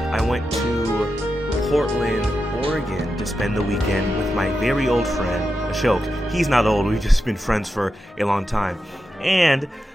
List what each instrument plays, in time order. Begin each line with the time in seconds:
Already playing: analog synth bass D#2, grand piano D#3 A#3 C#4 D#4 A#4 G5, saxophone section A#3 C#4 G4, tonewheel organ A#3 C#4 D#4 A#4
0.19 kick, closed hi-hat
0.51 analog synth bass C#2, saxophone section A#4, snare, closed hi-hat
0.85 analog synth bass F#1, saxophone section G#4, closed hi-hat
1.18 analog synth bass G1, saxophone section A#4, closed hi-hat
1.48 grand piano G#2 G#3 A#3 D#4, tonewheel organ F#3 B3, kick, closed hi-hat
1.52 analog synth bass G#1, saxophone section B3 D#4, tonewheel organ D#4 G#4, grand piano F#4 G#4
1.57 grand piano B3, saxophone section G#4
1.88 closed hi-hat
2.23 kick, closed hi-hat
2.60 analog synth bass F#1, snare
2.99 analog synth bass F#1, high tom
3.19 mid tom
3.39 analog synth bass G1, mid tom
3.60 floor tom
3.72 grand piano G#3 B3
3.80 grand piano G#1 D#4 F#4, analog synth bass G#1, tonewheel organ F#3 B3 D#4 G#4, saxophone section D#4, kick, crash
3.87 grand piano G#4